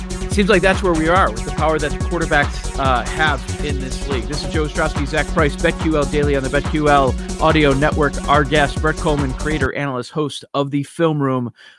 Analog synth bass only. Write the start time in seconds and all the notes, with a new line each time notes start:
0.10 F#1
0.21 F#1
0.53 F#1
0.63 F#1
0.84 F#1
0.95 F#1
1.05 F#1
1.37 F#1
1.48 F#1
1.79 F#1
1.90 F#1
2.22 F#1
2.32 F#1
2.53 F#1
2.64 F#1
2.74 F#1
3.06 F#1
3.17 F#1
3.48 F#2
3.59 F#1
3.91 F#1
4.01 F#1
4.22 F#1
4.33 F#1
4.43 F#1
4.75 F#1
4.86 F#1
5.17 F#1
5.28 F#1
5.60 F#1
5.70 F#1
5.91 F#1
6.02 F#1
6.12 F#1
6.44 F#1
6.55 F#1
6.86 F#1
6.97 F#1
7.29 F#1
7.39 F#1
7.60 F#1
7.71 F#1
7.82 F#1
8.13 F#1
8.24 F#1
8.55 F#1
8.66 F#1
8.98 F#1
9.08 F#1
9.29 F#1
9.40 F#1
9.51 F#1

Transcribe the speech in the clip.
seems like that's where we are with the power that the quarterbacks uh, have in this league. This is Joe Ostrowski, Zach Price, BetQL Daily on the BetQL Audio Network. Our guest, Brett Kollmann, creator, analyst, host of the Film Room